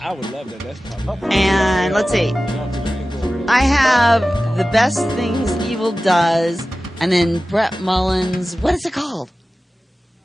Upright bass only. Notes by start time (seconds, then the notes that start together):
0.84 A#1
0.97 B1
1.21 muted upright bass stroke
1.34 C#2
1.72 D#2
1.96 muted upright bass stroke
2.10 A#1
2.47 B1
2.84 C#2
3.21 D#2
3.46 muted upright bass stroke
3.59 C#2
3.96 F#2
4.34 A#2
4.71 G#2
5.08 F2
5.45 D#2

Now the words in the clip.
I would love that. That's probably. And let's see. I have the best things evil does, and then Brett Mullins. What is it called?